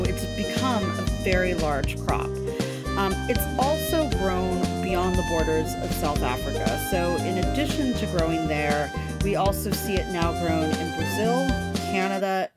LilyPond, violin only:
\new Staff \with { instrumentName = "Violin" } { \time 4/4 \key ees \lydian \tempo 4 = 118 ees''4. d''8 ees''4. r8 | r4 c''8 d''8 g''4 ees''8. f''16 | g''8 f''4~ f''16 a''4~ a''16 f''4 | ees''8. g''8. aes''8 f''4 ees''4 |
f''8. g''4 r4 r16 g''4 | f''8. g''8. a''8 g''4 f''4 | }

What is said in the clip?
know, it's become a very large crop. Um, it's also grown beyond the borders of South Africa. So, in addition to growing there, we also see it now grown in Brazil, Canada,